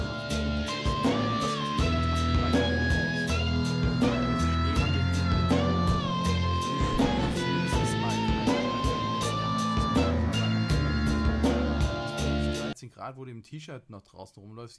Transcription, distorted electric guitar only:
0.00 1.03 D3 medium
0.00 1.02 A3 medium
0.00 1.02 D4 medium
1.04 1.76 D3 medium
1.04 1.77 A3 medium
1.04 1.78 D4 medium
1.77 2.87 E2 medium
1.77 2.88 B2 medium
1.77 2.88 E3 medium
2.90 4.00 B2 medium
2.90 3.99 E3 medium
2.94 4.00 E2 medium
4.01 4.73 E2 medium
4.01 4.75 B2 medium
4.01 4.75 E3 medium
4.75 5.85 F2 medium
4.75 5.86 C3 medium
4.80 5.86 F3 medium
5.88 6.97 C3 medium
5.88 6.96 F3 medium
5.92 6.97 F2 medium
6.98 7.70 F2 medium
6.98 7.71 C3 medium
6.98 7.72 F3 medium
7.72 8.81 A2 medium
7.72 8.85 E3 medium
7.76 8.83 A3 medium
8.84 9.93 A2 medium
8.84 9.96 E3 medium
8.84 9.93 A3 medium
9.94 10.67 A2 medium
9.94 10.71 E3 medium
9.94 10.68 A3 medium
10.68 11.78 D3 medium
10.68 11.79 A3 medium
10.73 11.79 D4 medium
11.80 12.73 D3 medium
11.80 12.73 A3 medium
11.80 12.73 D4 medium

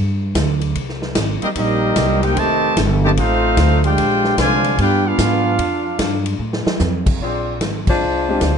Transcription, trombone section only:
1.41 1.48 G3 medium
1.41 1.48 A#3 medium
1.41 1.48 D#4 medium
1.55 2.18 G3 medium
1.55 2.18 A#3 medium
1.55 2.18 D#4 medium
2.22 2.36 A#3 medium
2.22 2.36 D#4 medium
2.22 2.36 G4 medium
2.36 2.77 C3 loud
2.36 2.77 D#3 loud
2.36 2.77 A3 loud
3.03 3.10 C3 medium
3.03 3.10 D#3 medium
3.03 3.10 A3 medium
3.17 3.80 A3 medium
3.17 3.80 C4 medium
3.17 3.80 F4 medium
3.84 4.37 G#3 medium
3.84 4.38 D4 loud
3.84 4.38 G4 medium
4.38 4.75 D3 medium
4.38 4.75 F3 medium
4.38 4.75 G#3 medium
4.78 5.03 B3 medium
4.78 5.03 D4 medium
4.78 5.03 G4 medium
5.06 5.59 B3 medium
5.06 6.26 D4 medium
5.06 6.27 F4 loud

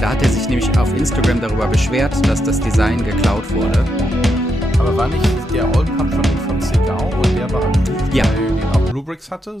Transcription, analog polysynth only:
0.12 0.64 E4 medium
0.74 1.00 F#4 loud
1.11 1.37 E4 medium
1.49 1.74 F#4 medium
1.86 2.03 D4 medium
2.12 2.64 C#4 loud
2.74 2.99 E4 medium
3.12 3.37 D4 medium
3.49 3.74 E4 medium
3.86 4.03 C#4 medium
4.11 4.64 B3 loud
4.74 4.99 G4 loud
5.12 5.37 F#4 medium
5.49 5.74 E4 medium
5.86 6.03 C#4 medium
6.11 6.64 C#4 loud
6.74 6.99 A4 loud
7.12 7.37 F#4 medium
7.49 7.74 A4 medium
7.87 8.04 F#4 medium
8.12 8.64 E4 loud
8.74 8.91 F#4 loud

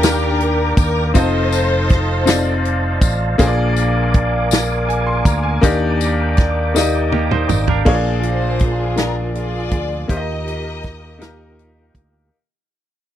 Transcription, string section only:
0.00 0.74 D4 medium
0.00 0.74 G4 medium
0.00 0.74 A#4 medium
0.79 1.13 A#4 medium
1.16 2.98 D#4 medium
1.16 2.98 A4 medium
1.16 3.03 C5 loud
8.26 9.33 F4 medium
8.26 9.33 G#4 medium
8.26 8.95 C5 medium
8.99 9.15 A#4 medium
9.37 10.07 F4 medium
9.37 10.06 G#4 medium
9.37 10.07 D5 loud
10.11 11.92 G4 medium
10.11 11.92 A#4 medium
10.11 11.97 D#5 loud

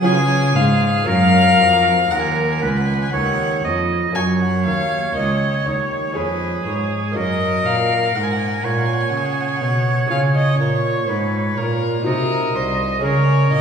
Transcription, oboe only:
0.04 1.09 G#4 medium
1.07 2.01 A#4 medium
2.11 2.64 A#4 medium
2.63 3.12 B4 medium
3.13 3.64 C#5 medium
3.65 4.15 D#5 medium
4.16 6.19 C#5 medium
6.17 7.18 G#4 soft
7.17 8.15 A#4 medium
8.16 8.66 A#4 medium
8.65 11.79 C#5 medium
12.06 13.00 D#5 medium
13.03 13.61 A#4 medium

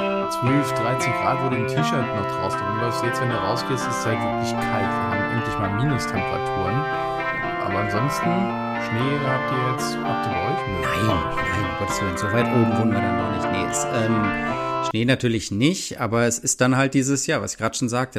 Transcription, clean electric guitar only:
0.00 0.20 G3 loud
0.23 muted clean electric guitar stroke medium
0.47 0.98 C3 loud
1.00 1.50 F3 loud
1.52 1.76 C3 loud
1.77 2.02 A#3 loud
2.02 3.31 C3 medium
2.53 3.02 C4 medium
2.79 3.29 E3 medium
3.03 3.83 C4 medium
3.30 4.08 E3 medium
3.58 4.09 G3 medium
3.84 4.09 C4 medium
4.10 5.39 A#2 medium
4.61 5.11 D4 medium
4.86 5.36 D3 medium
5.12 5.88 D4 medium
5.37 6.16 D3 medium
5.64 6.16 A#3 medium
5.89 6.16 D4 medium
6.16 7.46 C3 medium
6.66 7.19 C4 medium
6.92 7.43 E3 medium
7.20 7.96 C4 medium
7.45 8.23 E3 medium
7.71 8.23 G3 medium
7.97 8.23 C4 medium
8.23 9.53 A#2 medium
8.75 9.26 D4 medium
9.00 9.50 D3 medium
9.27 10.04 D4 medium
9.52 10.31 D3 medium
9.79 10.31 A#3 medium
10.06 10.32 D4 medium
10.31 11.61 C3 medium
10.83 11.36 C4 medium
11.09 11.62 E3 medium
11.37 12.14 C4 medium
11.63 12.41 E3 medium
11.90 12.41 G3 medium
12.15 12.41 C4 medium
12.41 13.70 A#2 medium
12.91 13.43 D4 medium
13.19 13.70 D3 medium
13.44 14.22 D4 medium
13.71 14.48 D3 medium
13.98 14.49 A#3 medium
14.24 14.49 D4 medium
14.50 14.91 C3 medium

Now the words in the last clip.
12, 13 Grad, wo du im T-Shirt noch draußen rumläufst. Jetzt, wenn du rausgehst, ist es halt wirklich kalt. Wir haben endlich mal Minustemperaturen. Ähm, aber ansonsten Schnee habt ihr jetzt, habt ihr bei euch? Nö, nein, auch nicht. Nein, um Gottes Willen. So weit oben wohnen wir dann doch nicht. Nee, es, ähm, Schnee natürlich nicht, aber es ist dann halt dieses, ja, was ich gerade schon sagte,